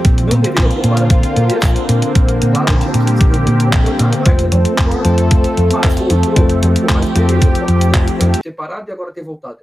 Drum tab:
HH |xxxxxxxxxxxxxxxx|xxxxxxxxxxxxxxxx|xxxxxxxxxxxxxxxx|xxxxxxxxxxxxxxxx|
CP |----x-------x---|----x-------x---|----x-------x---|----x-------x---|
BD |o---o---o---o---|o---o---o---o---|o---o---o---o---|o---o---o---o---|